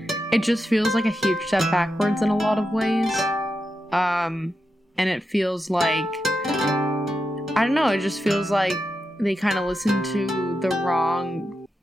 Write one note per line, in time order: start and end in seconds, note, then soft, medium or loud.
0.00 1.58 E3 medium
0.00 0.45 C4 soft
0.00 0.47 D4 soft
0.00 0.28 E4 medium
0.00 1.03 E5 medium
0.09 1.94 D5 loud
0.85 1.22 C5 loud
1.23 3.21 C5 loud
1.59 4.02 E3 medium
1.59 3.15 E5 loud
2.01 3.61 C4 medium
2.40 4.03 E4 medium
2.81 4.45 G4 medium
3.03 4.37 C6 soft
3.03 4.25 D6 soft
3.09 4.54 A5 soft
3.14 4.88 E5 medium
3.14 4.69 G5 medium
3.18 5.71 D5 medium
5.80 6.58 A4 loud
6.25 6.61 C5 loud
6.44 9.45 C4 soft
6.44 7.47 D4 medium
6.49 7.87 E4 medium
6.54 8.89 G4 medium
6.58 8.78 A4 medium
6.58 8.59 C5 medium
6.63 9.09 D3 soft
6.67 8.52 D5 medium
7.07 8.70 A3 soft
7.48 9.09 D4 soft
7.88 9.49 E4 soft
8.26 10.68 E3 soft
8.30 10.02 E5 medium
8.70 10.55 D5 medium
9.51 9.89 C5 medium
9.87 11.66 C3 medium
9.87 11.66 C5 medium
10.29 11.66 A4 medium
10.71 11.66 G4 medium